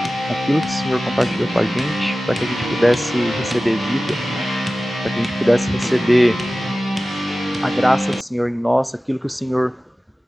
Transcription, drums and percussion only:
0.05 kick, crash
0.63 kick, crash
1.21 kick, snare, crash
1.79 kick, crash
2.36 kick, crash
2.94 kick, crash
3.51 kick, snare, crash
4.09 kick, crash
4.67 kick, crash
5.25 kick, crash
5.82 kick, snare, crash
6.40 kick, crash
6.97 kick, crash
7.54 kick, crash
8.13 kick, snare, crash

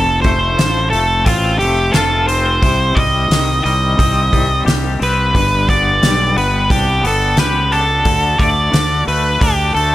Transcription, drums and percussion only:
0.24 kick, open hi-hat
0.59 snare, open hi-hat
0.93 open hi-hat
1.26 kick, open hi-hat
1.60 open hi-hat
1.94 snare, open hi-hat
2.29 open hi-hat
2.63 kick, open hi-hat
2.97 kick, open hi-hat
3.31 snare, open hi-hat
3.66 open hi-hat
3.99 kick, open hi-hat
4.33 kick, open hi-hat
4.68 snare, open hi-hat
5.02 open hi-hat
5.35 kick, open hi-hat
5.69 kick, open hi-hat
6.03 snare, open hi-hat
6.38 open hi-hat
6.70 kick, open hi-hat
7.05 open hi-hat
7.37 snare, open hi-hat
7.72 open hi-hat
8.05 kick, open hi-hat
8.40 kick, open hi-hat
8.74 snare, open hi-hat
9.08 open hi-hat
9.41 kick, open hi-hat
9.76 open hi-hat

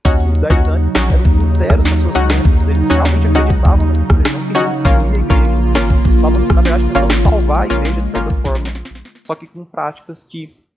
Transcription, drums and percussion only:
0.05 kick, closed hi-hat
0.20 closed hi-hat
0.35 closed hi-hat
0.50 kick
0.65 closed hi-hat
0.95 cross-stick, snare, closed hi-hat
1.10 kick
1.25 kick, closed hi-hat
1.40 closed hi-hat
1.55 closed hi-hat
1.70 kick, cross-stick
1.85 snare, closed hi-hat
2.00 closed hi-hat
2.15 closed hi-hat
2.30 cross-stick, snare
2.45 kick, closed hi-hat
2.60 closed hi-hat
2.75 closed hi-hat
3.05 snare, closed hi-hat
3.35 closed hi-hat
3.50 kick
3.65 kick, closed hi-hat
3.80 closed hi-hat
3.95 closed hi-hat
4.10 kick, cross-stick
4.25 cross-stick, snare, closed hi-hat
4.40 closed hi-hat
4.55 closed hi-hat
4.85 kick, closed hi-hat
5.00 closed hi-hat
5.15 closed hi-hat
5.30 kick
5.45 closed hi-hat
5.75 cross-stick, snare, closed hi-hat
5.90 kick
6.05 kick, closed hi-hat
6.20 closed hi-hat
6.35 closed hi-hat
6.50 kick, cross-stick
6.65 snare, closed hi-hat
6.80 closed hi-hat
6.95 closed hi-hat
7.10 cross-stick, snare
7.25 kick, closed hi-hat
7.40 closed hi-hat
7.55 closed hi-hat
7.85 snare, closed hi-hat
8.00 closed hi-hat
8.15 closed hi-hat
8.30 kick
8.45 kick, snare, closed hi-hat
8.55 snare
8.60 closed hi-hat
8.65 snare
8.75 snare, closed hi-hat
8.85 snare
8.95 snare
9.05 snare, closed hi-hat
9.15 snare
9.20 closed hi-hat
9.25 snare
9.35 snare, closed hi-hat
9.45 snare
9.55 snare

